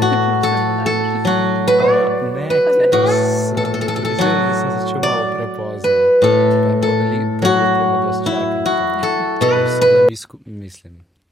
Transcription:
0.00 2.09 A2 medium
0.00 1.27 F#4 medium
0.00 0.43 A4 medium
0.00 0.24 D5 medium
0.43 0.86 A4 medium
0.86 2.92 A4 medium
1.25 3.78 F#3 soft
1.25 3.70 F#4 medium
1.68 1.94 B4 medium
1.94 3.52 D5 medium
2.50 4.55 B4 medium
2.92 5.42 A2 soft
2.92 3.57 A4 medium
3.57 3.64 A4 medium
3.65 3.73 A4 soft
3.74 3.81 A4 medium
3.81 3.88 A4 soft
3.88 3.95 A4 medium
3.96 4.04 A4 soft
4.05 6.23 A4 medium
4.19 6.62 F#3 soft
4.19 6.64 F#4 medium
5.03 6.88 D5 medium
5.84 7.88 B4 medium
6.22 8.63 A2 soft
6.22 6.82 A4 medium
6.82 9.02 A4 medium
7.42 9.81 F#3 medium
7.42 8.65 F#4 medium
8.26 10.09 E4 medium
8.66 10.09 F#4 medium
9.03 10.09 A4 medium
9.41 10.09 B2 medium
9.41 9.81 B4 medium
9.81 10.09 B4 medium

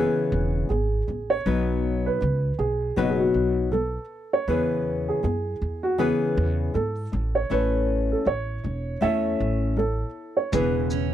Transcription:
0.00 0.69 C#3 medium
0.00 0.68 E3 medium
0.00 0.71 B3 medium
0.00 0.70 E4 medium
0.00 0.66 G#4 medium
0.00 0.70 G#4 medium
0.00 0.73 B4 medium
0.32 0.63 E1 medium
0.69 1.01 G#1 medium
0.69 1.02 C#3 medium
0.69 1.01 E3 soft
0.69 1.02 B3 medium
0.69 1.32 G#4 medium
1.07 1.39 A1 medium
1.07 1.40 C#3 soft
1.07 1.39 E3 soft
1.07 1.41 B3 soft
1.30 2.08 C#5 medium
1.46 2.08 B1 medium
1.46 2.20 B2 medium
1.46 2.21 F#3 medium
1.46 2.23 B3 medium
1.46 2.22 D#4 medium
1.46 2.22 F#4 medium
1.46 2.97 B4 medium
2.06 2.61 B4 medium
2.21 2.53 C#2 medium
2.21 2.53 B2 medium
2.21 2.53 F#3 medium
2.21 2.54 B3 medium
2.59 2.90 B1 medium
2.59 2.94 G#4 medium
2.96 3.28 F#1 medium
2.96 3.70 B2 medium
2.96 3.72 F#3 medium
2.96 3.74 B3 medium
2.96 3.73 D#4 medium
2.96 3.11 F#4 medium
2.96 3.73 F#4 medium
2.96 4.49 B4 medium
3.09 3.19 G#4 medium
3.20 3.69 F#4 medium
3.34 3.96 B1 medium
3.72 4.04 B2 soft
3.72 4.04 F#3 medium
3.72 4.05 B3 medium
3.72 4.34 A4 medium
4.33 4.49 C#5 medium
4.48 5.10 E2 medium
4.48 5.23 C#3 medium
4.48 5.22 E3 medium
4.48 5.23 B3 medium
4.48 5.99 E4 medium
4.48 5.24 G#4 medium
4.48 5.04 B4 medium
4.48 5.24 B4 medium
5.09 5.22 G#4 medium
5.23 5.55 F#2 medium
5.23 5.56 C#3 medium
5.23 5.55 E3 medium
5.23 5.56 B3 medium
5.23 5.86 G#4 medium
5.62 6.11 E2 medium
5.83 5.99 F#4 medium
5.98 6.74 C#3 medium
5.98 6.74 E3 medium
5.98 6.75 B3 medium
5.98 7.50 E4 medium
5.98 6.77 G#4 medium
5.98 6.75 G#4 medium
5.98 6.75 B4 medium
6.37 6.68 E2 medium
6.74 7.06 G#2 medium
6.74 7.07 C#3 medium
6.74 7.06 E3 medium
6.74 7.07 B3 medium
6.74 7.37 A4 medium
7.12 7.44 A1 medium
7.12 7.44 A3 soft
7.12 7.45 C#4 soft
7.35 7.51 C#5 medium
7.50 8.13 A1 medium
7.50 8.24 A3 medium
7.50 8.28 C#4 medium
7.50 9.01 E4 medium
7.50 8.26 A4 medium
7.50 8.07 B4 medium
7.50 9.02 C#5 medium
8.12 8.27 A4 medium
8.25 8.57 A1 medium
8.25 8.58 A3 medium
8.25 8.59 C#4 medium
8.25 9.05 C#5 loud
8.64 8.95 E1 medium
8.64 8.96 A3 soft
8.64 8.97 C#4 soft
9.01 9.33 E2 medium
9.01 9.75 A3 medium
9.01 9.79 C#4 medium
9.01 10.53 E4 medium
9.01 9.78 A4 medium
9.01 10.53 C#5 medium
9.01 9.74 E5 medium
9.40 10.02 A1 medium
9.77 10.09 A3 medium
9.77 10.10 C#4 medium
9.77 10.34 A4 medium
10.37 10.51 C#5 medium
10.52 11.13 E1 medium
10.52 11.13 C#3 medium
10.52 11.13 E3 medium
10.52 11.13 B3 medium
10.52 11.13 E4 medium
10.52 11.13 G#4 medium
10.52 11.13 B4 medium
10.52 kick loud
10.52 shaker medium
10.90 11.13 C#4 medium
10.90 shaker soft

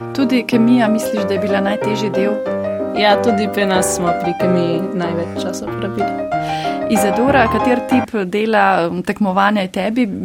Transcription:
0.00 0.15 A#2 medium
0.00 0.49 A#4 medium
0.00 0.49 D#5 medium
0.00 0.48 G5 medium
0.20 0.38 G3 soft
0.20 0.38 A#3 soft
0.20 0.39 D#4 soft
0.52 0.79 C3 medium
0.52 0.71 D#4 soft
0.85 1.03 G3 soft
0.85 1.03 C4 soft
0.85 1.03 D#4 medium
0.85 1.02 D#5 medium
1.03 1.17 C5 medium
1.17 1.44 G2 medium
1.17 1.34 D5 medium
1.36 1.50 D#5 medium
1.49 1.67 G3 medium
1.49 1.67 C4 soft
1.49 1.68 D#4 medium
1.49 1.66 D5 medium
1.68 1.82 C5 medium
1.81 2.09 C3 medium
1.81 2.01 D#4 soft
1.81 2.07 A#4 medium
2.14 2.32 G3 soft
2.14 2.32 C4 medium
2.14 2.32 D#4 medium
2.14 2.44 C5 medium
2.46 2.73 G2 medium
2.46 2.63 D5 medium
2.64 2.89 D#5 medium
2.79 2.97 G3 medium
2.79 2.97 C4 soft
2.79 2.97 D#4 medium
2.96 3.10 F5 medium
3.10 3.37 G2 medium
3.10 3.30 B3 medium
3.10 3.27 G4 medium
3.10 3.27 B4 medium
3.10 3.27 D5 loud
3.28 3.58 F5 loud
3.44 3.61 G3 soft
3.44 3.61 B3 medium
3.44 3.62 D4 medium
3.61 3.75 D#5 medium
3.74 4.02 D2 medium
3.74 4.05 G4 medium
3.74 4.05 B4 medium
3.74 4.05 D5 medium
4.07 4.25 G3 soft
4.07 4.25 B3 medium
4.07 4.25 D4 medium
4.07 4.24 F5 loud
4.24 4.39 G5 medium
4.39 4.67 C3 medium
4.39 4.58 D#4 medium
4.39 5.64 G4 medium
4.39 5.64 C5 medium
4.39 5.42 D#5 loud
4.73 4.90 G3 medium
4.73 4.90 C4 soft
4.73 4.90 D#4 medium
5.04 5.31 G2 medium
5.36 5.53 G3 medium
5.36 5.53 C4 medium
5.36 5.53 D#4 medium
5.67 5.94 A#2 medium
6.00 6.17 G3 medium
6.00 6.18 C#4 medium
6.00 6.18 D#4 medium
6.00 6.17 F5 loud
6.18 6.32 D#5 medium
6.32 6.59 D#3 medium
6.32 6.49 F5 loud
6.49 6.63 G5 medium
6.64 6.82 G3 medium
6.64 6.82 C#4 medium
6.64 6.82 D#4 medium
6.64 6.81 F5 loud
6.81 6.95 D#5 medium
6.95 7.22 G#1 medium
6.95 7.21 G#2 medium
6.95 7.12 C5 medium
6.95 7.12 D#5 medium
6.95 7.13 G5 loud
7.13 7.43 G#5 medium
7.27 7.53 D#1 medium
7.27 7.53 D#2 medium
7.45 7.60 C6 loud
7.59 7.78 G#3 medium
7.59 7.77 C4 medium
7.59 7.78 D#4 medium
7.59 7.90 C5 medium
7.59 7.90 D#5 medium
7.59 7.85 G#5 loud
7.91 8.04 G#1 medium
7.91 8.04 G#2 medium
7.91 8.04 G5 loud

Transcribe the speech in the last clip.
Tudi kemija, misliš, da je bila najtežji del? Ja, tudi pri nas smo pri kemiji največ časa porabili. Izadora, kater tip dela tekmovanja je tebi